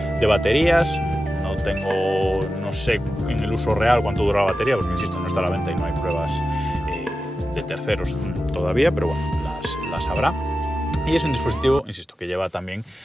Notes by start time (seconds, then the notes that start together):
Already playing: D2 D3 E3 D4 G4 A#4 D5 E5
0.16 shaker
0.30 shaker
0.49 shaker
0.59 D2 D3 D4 G4 G5, kick, shaker
0.63 A#4 E5
0.81 high conga, shaker
0.94 claves, shaker
1.12 low conga, shaker
1.26 D5, shaker
1.45 shaker
1.58 D2, kick, high conga, shaker
1.77 claves, shaker
1.90 cross-stick, shaker
2.10 shaker
2.20 D3 D4 G4, kick, shaker
2.25 A#4 E5
2.42 high conga, shaker
2.56 shaker
2.73 kick, shaker
2.87 C2, shaker
3.06 low conga, shaker
3.17 D2 D3 C4 D4 F4 A4, kick, shaker
3.21 C5 F5
3.38 high conga, shaker
3.53 shaker
3.70 low conga, shaker
3.84 F5, shaker
4.03 shaker
4.16 D2, kick, high conga, shaker
4.35 shaker
4.48 D6, kick, cross-stick, shaker
4.67 claves, shaker
4.79 F2 D3 D4 F4, kick, shaker
4.83 C5 E5
4.99 high conga, claves, shaker
5.14 C6, shaker
5.33 shaker
5.46 G5, shaker
5.65 shaker
5.75 D2 D3 D4 F4, kick, shaker
5.79 C5 E5 A5
5.96 high conga, shaker
6.10 claves, shaker
6.29 low conga, shaker
6.43 shaker
6.62 shaker
6.75 D2, kick, high conga, shaker
6.93 claves, shaker
7.07 cross-stick, shaker
7.26 shaker
7.36 D3 D4 F4, kick, shaker
7.41 C5 E5
7.58 high conga, shaker
7.72 shaker
7.90 kick, shaker
8.04 C2, shaker
8.22 low conga, shaker
8.33 D2 D3 A#3 D4 E4 G4, kick, shaker
8.38 A#4 E5
8.55 high conga, shaker
8.69 shaker
8.87 low conga, shaker
9.01 A#5, shaker
9.20 shaker
9.33 D2, kick, high conga, shaker
9.52 shaker
9.65 C6, kick, cross-stick, shaker
9.83 A#5, claves, shaker
9.94 D2 D3 D4 G4, kick, shaker
9.99 A#4 E5
10.16 high conga, claves, shaker
10.30 A5, shaker
10.49 shaker
10.62 shaker
10.81 shaker
10.91 D2 D3 D4 G4, kick, shaker
10.96 A#4 E5 A#5
11.12 high conga, shaker
11.26 claves, shaker
11.45 low conga, shaker
11.60 D6, shaker